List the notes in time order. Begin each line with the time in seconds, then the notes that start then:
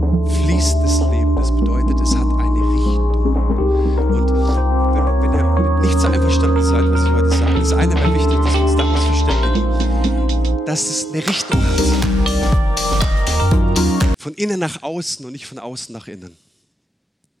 Already playing: D2 F3 C4 D4 E4 G4 A4 E5 A5 C6
0.03 snare
0.12 F3 C4 D4 E4 A4, closed hi-hat
0.38 closed hi-hat
0.52 snare
0.63 closed hi-hat
0.86 open hi-hat
1.01 snare
1.12 closed hi-hat
1.27 closed hi-hat
1.36 A#1 D#4 G#5 C6 C#6, snare, closed hi-hat
1.61 G#3 C4 C#4 F4 A#4, closed hi-hat
1.86 G#3 C4 C#4 F4 A#4, closed hi-hat
2.10 G#3 C4 C#4 F4 A#4, closed hi-hat
2.28 G#4
2.36 closed hi-hat
2.50 closed hi-hat
2.61 closed hi-hat
2.75 closed hi-hat
2.85 G#3 C4 C#4 F4 C5, closed hi-hat
2.99 closed hi-hat
3.10 closed hi-hat
3.24 G#3 C4 C#4 F4 G#4
3.34 snare, closed hi-hat
3.49 G#3 C4 C#4 F4 A#4, snare
3.58 C2 G3 C4 D4 D#4 G4 A#4 G5 A#5 D6, closed hi-hat
3.74 closed hi-hat
3.84 G3 C4 D4 D#4 A#4, closed hi-hat
3.98 A#4, snare
4.05 G3 F4
4.09 C4 D4 D#4 A#4, closed hi-hat
4.34 A#4, closed hi-hat
4.49 snare
4.58 C5, closed hi-hat
4.84 open hi-hat
4.98 snare
5.07 C#5, closed hi-hat
5.23 closed hi-hat
5.33 D#2 C#4 D#6, snare, closed hi-hat
5.54 F#3 C#5
5.58 C#4 D#4 F4 A#4, closed hi-hat
5.83 F#3 C#4 D#4 F4 A#4, closed hi-hat
6.06 F#3 C#4 D#4 F4 A#4 C5, closed hi-hat
6.33 closed hi-hat
6.47 closed hi-hat
6.56 A#4, closed hi-hat
6.71 closed hi-hat
6.82 closed hi-hat
6.95 A#4, closed hi-hat
7.06 closed hi-hat
7.31 snare, closed hi-hat
7.46 snare
7.55 D2 F3 C4 D4 E4 A4 E5 A5 C6, closed hi-hat
7.71 closed hi-hat
7.81 F3 C4 D4 E4 G4 A4, closed hi-hat
7.96 snare
8.05 F3 C4 D4 E4 A4, closed hi-hat
8.31 closed hi-hat
8.35 C6
8.46 snare
8.54 G4, closed hi-hat
8.79 A4, open hi-hat
8.95 snare
9.06 closed hi-hat
9.20 closed hi-hat
9.29 A#1 D#4 A#4 F5 G#5, snare, closed hi-hat
9.43 C5
9.55 G#3 C4 C#4 F4 A#4, closed hi-hat
9.79 G#3 C4 C#4 F4 A#4, closed hi-hat
10.04 G#3 C4 C#4 F4 A#4, closed hi-hat
10.21 G#4
10.29 closed hi-hat
10.45 closed hi-hat
11.28 clap
11.52 C2 F3 G3 C4 D4 D#4 A#4 G5 A#5 D6, kick, closed hi-hat, crash, sub drop
11.68 closed hi-hat
11.78 C2 G3 C4 D4 D#4 A#4, closed hi-hat, open hi-hat
11.92 snare
12.02 C2 G3 C4 D4 D#4 A#4, kick, snare, clap, closed hi-hat
12.26 D5, closed hi-hat, open hi-hat
12.32 A#4 D6
12.42 A#1, snare
12.52 kick, closed hi-hat
12.77 open hi-hat
12.91 G1, snare
13.01 D#5, kick, snare, clap
13.17 closed hi-hat
13.27 D#2 D#4 C#6, snare, closed hi-hat, open hi-hat
13.40 F#2 A#4
13.51 F#3 C#4 D#4 F4 A#4, kick, closed hi-hat
13.58 G#4
13.69 C#5
13.76 D#2 F#3 C#4 D#4 F4 A#4, closed hi-hat, open hi-hat
14.00 D#2 F#3 C#4 D#4 F4 A#4, kick, snare, clap, closed hi-hat